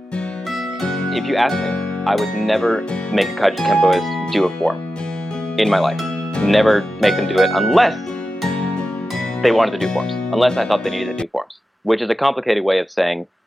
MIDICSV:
0, 0, Header, 1, 3, 480
1, 0, Start_track
1, 0, Tempo, 692841
1, 557, Time_signature, 4, 2, 24, 8
1, 7776, End_track
2, 0, Start_track
2, 0, Title_t, "Mandolin"
2, 0, Program_c, 0, 25
2, 322, Note_on_c, 0, 76, 74
2, 549, Note_off_c, 0, 76, 0
2, 552, Note_on_c, 0, 78, 83
2, 1007, Note_off_c, 0, 78, 0
2, 1034, Note_on_c, 0, 78, 70
2, 1507, Note_off_c, 0, 78, 0
2, 1510, Note_on_c, 0, 82, 113
2, 2218, Note_off_c, 0, 82, 0
2, 2226, Note_on_c, 0, 82, 106
2, 2472, Note_off_c, 0, 82, 0
2, 2475, Note_on_c, 0, 80, 95
2, 2718, Note_off_c, 0, 80, 0
2, 2721, Note_on_c, 0, 83, 97
2, 3170, Note_off_c, 0, 83, 0
2, 4149, Note_on_c, 0, 76, 94
2, 4869, Note_on_c, 0, 78, 89
2, 4894, Note_off_c, 0, 76, 0
2, 5095, Note_off_c, 0, 78, 0
2, 5111, Note_on_c, 0, 78, 99
2, 5806, Note_off_c, 0, 78, 0
2, 5832, Note_on_c, 0, 82, 111
2, 6304, Note_off_c, 0, 82, 0
2, 6307, Note_on_c, 0, 83, 97
2, 7727, Note_off_c, 0, 83, 0
2, 7776, End_track
3, 0, Start_track
3, 0, Title_t, "Steel-string acoustic guitar"
3, 0, Program_c, 1, 25
3, 0, Note_on_c, 1, 59, 42
3, 0, Note_on_c, 1, 63, 44
3, 0, Note_on_c, 1, 66, 53
3, 78, Note_off_c, 1, 59, 0
3, 78, Note_off_c, 1, 66, 0
3, 80, Note_on_c, 1, 54, 68
3, 81, Note_off_c, 1, 63, 0
3, 86, Note_on_c, 1, 59, 66
3, 89, Note_on_c, 1, 63, 75
3, 96, Note_on_c, 1, 66, 78
3, 304, Note_off_c, 1, 66, 0
3, 312, Note_on_c, 1, 66, 59
3, 319, Note_off_c, 1, 54, 0
3, 322, Note_off_c, 1, 59, 0
3, 323, Note_off_c, 1, 63, 0
3, 331, Note_on_c, 1, 59, 51
3, 555, Note_off_c, 1, 66, 0
3, 555, Note_on_c, 1, 42, 80
3, 558, Note_on_c, 1, 49, 82
3, 562, Note_on_c, 1, 54, 78
3, 563, Note_off_c, 1, 59, 0
3, 566, Note_on_c, 1, 58, 73
3, 567, Note_on_c, 1, 61, 82
3, 567, Note_on_c, 1, 66, 82
3, 788, Note_off_c, 1, 66, 0
3, 795, Note_off_c, 1, 61, 0
3, 796, Note_off_c, 1, 42, 0
3, 796, Note_on_c, 1, 66, 49
3, 797, Note_off_c, 1, 49, 0
3, 798, Note_off_c, 1, 58, 0
3, 799, Note_off_c, 1, 54, 0
3, 804, Note_on_c, 1, 61, 53
3, 807, Note_on_c, 1, 58, 50
3, 814, Note_on_c, 1, 54, 39
3, 1036, Note_off_c, 1, 66, 0
3, 1038, Note_off_c, 1, 54, 0
3, 1038, Note_off_c, 1, 61, 0
3, 1039, Note_off_c, 1, 58, 0
3, 1040, Note_on_c, 1, 42, 84
3, 1043, Note_on_c, 1, 49, 72
3, 1046, Note_on_c, 1, 54, 78
3, 1046, Note_on_c, 1, 61, 94
3, 1047, Note_on_c, 1, 58, 93
3, 1052, Note_on_c, 1, 66, 82
3, 1507, Note_off_c, 1, 54, 0
3, 1515, Note_on_c, 1, 54, 66
3, 1516, Note_off_c, 1, 58, 0
3, 1518, Note_off_c, 1, 42, 0
3, 1520, Note_off_c, 1, 49, 0
3, 1522, Note_off_c, 1, 61, 0
3, 1524, Note_off_c, 1, 66, 0
3, 1524, Note_on_c, 1, 58, 58
3, 1531, Note_on_c, 1, 61, 61
3, 1534, Note_on_c, 1, 66, 71
3, 1751, Note_off_c, 1, 66, 0
3, 1756, Note_off_c, 1, 54, 0
3, 1758, Note_off_c, 1, 61, 0
3, 1760, Note_on_c, 1, 66, 57
3, 1761, Note_off_c, 1, 58, 0
3, 1766, Note_on_c, 1, 61, 54
3, 1773, Note_on_c, 1, 58, 55
3, 1779, Note_on_c, 1, 54, 50
3, 1989, Note_off_c, 1, 54, 0
3, 1992, Note_off_c, 1, 58, 0
3, 1992, Note_on_c, 1, 42, 77
3, 1994, Note_on_c, 1, 49, 77
3, 1997, Note_off_c, 1, 61, 0
3, 1997, Note_off_c, 1, 66, 0
3, 1997, Note_on_c, 1, 54, 85
3, 2000, Note_on_c, 1, 58, 88
3, 2005, Note_on_c, 1, 61, 92
3, 2005, Note_on_c, 1, 66, 83
3, 2231, Note_off_c, 1, 66, 0
3, 2234, Note_off_c, 1, 42, 0
3, 2235, Note_off_c, 1, 49, 0
3, 2237, Note_off_c, 1, 54, 0
3, 2237, Note_off_c, 1, 61, 0
3, 2238, Note_off_c, 1, 58, 0
3, 2240, Note_on_c, 1, 66, 58
3, 2245, Note_on_c, 1, 61, 56
3, 2250, Note_on_c, 1, 58, 56
3, 2254, Note_on_c, 1, 54, 45
3, 2478, Note_off_c, 1, 66, 0
3, 2480, Note_off_c, 1, 54, 0
3, 2481, Note_off_c, 1, 61, 0
3, 2482, Note_off_c, 1, 58, 0
3, 2483, Note_on_c, 1, 52, 81
3, 2484, Note_on_c, 1, 59, 89
3, 2487, Note_on_c, 1, 64, 86
3, 2490, Note_on_c, 1, 68, 106
3, 2711, Note_off_c, 1, 68, 0
3, 2719, Note_off_c, 1, 52, 0
3, 2719, Note_off_c, 1, 64, 0
3, 2719, Note_on_c, 1, 68, 49
3, 2720, Note_off_c, 1, 59, 0
3, 2727, Note_on_c, 1, 64, 42
3, 2733, Note_on_c, 1, 59, 45
3, 2957, Note_off_c, 1, 68, 0
3, 2959, Note_off_c, 1, 59, 0
3, 2962, Note_off_c, 1, 64, 0
3, 2963, Note_on_c, 1, 52, 74
3, 2968, Note_on_c, 1, 59, 83
3, 2973, Note_on_c, 1, 64, 79
3, 2977, Note_on_c, 1, 68, 89
3, 3427, Note_off_c, 1, 52, 0
3, 3435, Note_off_c, 1, 59, 0
3, 3435, Note_on_c, 1, 52, 72
3, 3442, Note_off_c, 1, 64, 0
3, 3444, Note_on_c, 1, 59, 76
3, 3446, Note_off_c, 1, 68, 0
3, 3451, Note_on_c, 1, 64, 77
3, 3458, Note_on_c, 1, 68, 77
3, 3669, Note_off_c, 1, 68, 0
3, 3675, Note_off_c, 1, 52, 0
3, 3677, Note_on_c, 1, 68, 63
3, 3680, Note_off_c, 1, 59, 0
3, 3681, Note_off_c, 1, 64, 0
3, 3689, Note_on_c, 1, 64, 59
3, 3696, Note_on_c, 1, 59, 54
3, 3910, Note_off_c, 1, 59, 0
3, 3914, Note_on_c, 1, 52, 80
3, 3916, Note_off_c, 1, 68, 0
3, 3917, Note_off_c, 1, 64, 0
3, 3919, Note_on_c, 1, 59, 91
3, 3925, Note_on_c, 1, 64, 94
3, 3928, Note_on_c, 1, 68, 99
3, 4138, Note_off_c, 1, 68, 0
3, 4146, Note_on_c, 1, 68, 55
3, 4148, Note_off_c, 1, 64, 0
3, 4155, Note_off_c, 1, 52, 0
3, 4157, Note_off_c, 1, 59, 0
3, 4157, Note_on_c, 1, 64, 57
3, 4165, Note_on_c, 1, 59, 51
3, 4387, Note_on_c, 1, 42, 89
3, 4391, Note_off_c, 1, 68, 0
3, 4393, Note_off_c, 1, 59, 0
3, 4393, Note_on_c, 1, 54, 80
3, 4395, Note_off_c, 1, 64, 0
3, 4395, Note_on_c, 1, 49, 91
3, 4396, Note_on_c, 1, 58, 99
3, 4398, Note_on_c, 1, 61, 92
3, 4400, Note_on_c, 1, 66, 104
3, 4623, Note_off_c, 1, 66, 0
3, 4630, Note_off_c, 1, 61, 0
3, 4631, Note_off_c, 1, 42, 0
3, 4631, Note_on_c, 1, 66, 52
3, 4634, Note_off_c, 1, 54, 0
3, 4635, Note_off_c, 1, 49, 0
3, 4636, Note_off_c, 1, 58, 0
3, 4638, Note_on_c, 1, 61, 46
3, 4644, Note_on_c, 1, 58, 45
3, 4650, Note_on_c, 1, 54, 42
3, 4868, Note_on_c, 1, 42, 88
3, 4869, Note_off_c, 1, 54, 0
3, 4872, Note_off_c, 1, 58, 0
3, 4872, Note_on_c, 1, 49, 96
3, 4873, Note_off_c, 1, 61, 0
3, 4873, Note_off_c, 1, 66, 0
3, 4878, Note_on_c, 1, 54, 91
3, 4880, Note_on_c, 1, 58, 85
3, 4881, Note_on_c, 1, 61, 95
3, 4881, Note_on_c, 1, 66, 92
3, 5341, Note_off_c, 1, 54, 0
3, 5343, Note_off_c, 1, 58, 0
3, 5344, Note_on_c, 1, 54, 56
3, 5348, Note_off_c, 1, 61, 0
3, 5351, Note_on_c, 1, 58, 59
3, 5352, Note_off_c, 1, 42, 0
3, 5354, Note_off_c, 1, 49, 0
3, 5356, Note_on_c, 1, 61, 68
3, 5361, Note_off_c, 1, 66, 0
3, 5364, Note_on_c, 1, 66, 64
3, 5580, Note_off_c, 1, 66, 0
3, 5587, Note_off_c, 1, 61, 0
3, 5588, Note_on_c, 1, 66, 57
3, 5590, Note_off_c, 1, 54, 0
3, 5591, Note_off_c, 1, 58, 0
3, 5596, Note_on_c, 1, 61, 51
3, 5599, Note_on_c, 1, 58, 53
3, 5604, Note_on_c, 1, 54, 52
3, 5832, Note_off_c, 1, 54, 0
3, 5832, Note_off_c, 1, 66, 0
3, 5833, Note_on_c, 1, 42, 89
3, 5834, Note_off_c, 1, 58, 0
3, 5836, Note_off_c, 1, 61, 0
3, 5838, Note_on_c, 1, 49, 89
3, 5840, Note_on_c, 1, 54, 78
3, 5842, Note_on_c, 1, 58, 83
3, 5845, Note_on_c, 1, 61, 84
3, 5845, Note_on_c, 1, 66, 89
3, 6064, Note_off_c, 1, 66, 0
3, 6071, Note_off_c, 1, 61, 0
3, 6072, Note_on_c, 1, 66, 55
3, 6075, Note_off_c, 1, 42, 0
3, 6075, Note_off_c, 1, 58, 0
3, 6077, Note_off_c, 1, 49, 0
3, 6078, Note_off_c, 1, 54, 0
3, 6080, Note_on_c, 1, 61, 52
3, 6083, Note_on_c, 1, 58, 51
3, 6087, Note_on_c, 1, 54, 43
3, 6309, Note_off_c, 1, 54, 0
3, 6314, Note_off_c, 1, 66, 0
3, 6317, Note_on_c, 1, 47, 91
3, 6317, Note_on_c, 1, 54, 78
3, 6318, Note_off_c, 1, 61, 0
3, 6319, Note_off_c, 1, 58, 0
3, 6322, Note_on_c, 1, 59, 82
3, 6324, Note_on_c, 1, 66, 84
3, 6325, Note_on_c, 1, 63, 79
3, 6548, Note_off_c, 1, 66, 0
3, 6556, Note_off_c, 1, 63, 0
3, 6557, Note_off_c, 1, 47, 0
3, 6557, Note_off_c, 1, 54, 0
3, 6557, Note_on_c, 1, 66, 53
3, 6559, Note_off_c, 1, 59, 0
3, 6564, Note_on_c, 1, 63, 51
3, 6575, Note_on_c, 1, 59, 44
3, 6789, Note_off_c, 1, 63, 0
3, 6789, Note_on_c, 1, 47, 72
3, 6790, Note_off_c, 1, 59, 0
3, 6793, Note_off_c, 1, 66, 0
3, 6797, Note_on_c, 1, 54, 86
3, 6798, Note_on_c, 1, 59, 86
3, 6798, Note_on_c, 1, 63, 76
3, 6802, Note_on_c, 1, 66, 103
3, 7260, Note_off_c, 1, 54, 0
3, 7268, Note_off_c, 1, 59, 0
3, 7268, Note_on_c, 1, 54, 68
3, 7274, Note_off_c, 1, 47, 0
3, 7275, Note_off_c, 1, 63, 0
3, 7276, Note_on_c, 1, 59, 73
3, 7277, Note_off_c, 1, 66, 0
3, 7284, Note_on_c, 1, 63, 82
3, 7285, Note_on_c, 1, 66, 74
3, 7501, Note_off_c, 1, 66, 0
3, 7510, Note_on_c, 1, 66, 62
3, 7511, Note_off_c, 1, 63, 0
3, 7514, Note_off_c, 1, 54, 0
3, 7517, Note_off_c, 1, 59, 0
3, 7519, Note_on_c, 1, 63, 54
3, 7525, Note_on_c, 1, 59, 62
3, 7747, Note_off_c, 1, 59, 0
3, 7748, Note_off_c, 1, 63, 0
3, 7748, Note_on_c, 1, 47, 92
3, 7749, Note_on_c, 1, 54, 91
3, 7751, Note_off_c, 1, 66, 0
3, 7755, Note_on_c, 1, 59, 103
3, 7776, Note_off_c, 1, 47, 0
3, 7776, Note_off_c, 1, 54, 0
3, 7776, Note_off_c, 1, 59, 0
3, 7776, End_track
0, 0, End_of_file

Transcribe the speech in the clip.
if you ask me, I would never make a Kaji Kempoist do a form in my life. Never make them do it unless they wanted to do forms. Unless I thought they needed to do forms, which is a complicated way of saying